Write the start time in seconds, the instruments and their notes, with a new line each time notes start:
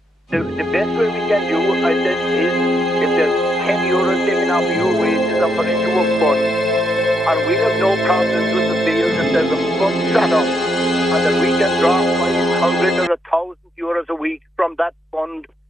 0.31 double bass section F1, synth drone F2, cello section F2, ambient pad G#4 C5 G5, violin section G#4
4.74 synth drone A1, double bass section A1, cello section A2, ambient pad A4 C5 E5, violin section C5
9.15 double bass section F1, synth drone F2, cello section F2, violin section G#4 C6, ambient pad G#4 C5 G5
9.88 violin section F#6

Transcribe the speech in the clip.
the the best way we can do, I said, is if there's ten euros taken off of your wages and put into a fund, and we'll have no problems with the seals if there's a fund set up and that we can draw 500 or a 1,000 euros a week from that fund